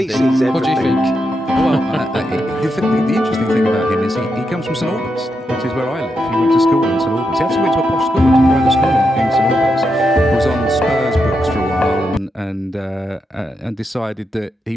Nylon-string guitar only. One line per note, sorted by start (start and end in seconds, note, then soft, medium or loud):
0.13 0.79 C3 soft
0.80 1.34 G3 soft
0.80 1.34 C4 soft
0.80 1.34 E4 soft
1.48 2.02 G3 soft
1.48 2.02 C4 soft
1.48 2.02 E4 soft
2.15 2.80 D3 medium
2.81 3.35 A3 soft
2.81 3.35 D4 soft
2.81 3.36 F#4 soft
3.16 3.32 F#5 soft
3.33 3.48 E5 medium
3.49 4.02 A3 soft
3.49 4.03 D4 soft
3.49 4.03 F#4 soft
3.49 3.65 D5 medium
3.65 4.12 C5 medium
4.15 4.80 B2 medium
4.82 5.36 B3 soft
4.82 5.36 D#4 soft
4.82 5.37 F#4 soft
5.49 6.03 B3 soft
5.49 6.03 D#4 soft
5.49 6.03 F#4 soft
6.17 6.81 E3 soft
6.83 7.36 B3 soft
6.83 7.36 E4 soft
6.83 7.37 G4 soft
7.49 8.03 B3 soft
7.49 8.03 E4 soft
7.49 8.03 G4 soft
8.16 10.12 C3 medium
8.50 8.82 G4 soft
8.84 9.16 C5 medium
9.16 9.48 G4 soft
9.49 9.82 E4 medium
9.83 10.15 G4 medium
10.16 12.11 D3 medium
10.48 10.81 F#4 medium
10.81 11.14 A4 medium
11.15 11.47 F#4 medium
11.48 11.80 D4 medium
11.81 12.13 F#4 medium
12.13 12.17 B2 medium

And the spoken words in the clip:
He Andy. sees What do you think? Well, I, I, the, the interesting thing about him is he, he comes from St Albans, which is where I live. He went to school in St Albans. He actually went to a posh school, went to a private school in, in St Albans. Was on Spurs books for a while, and and uh, uh, and decided that he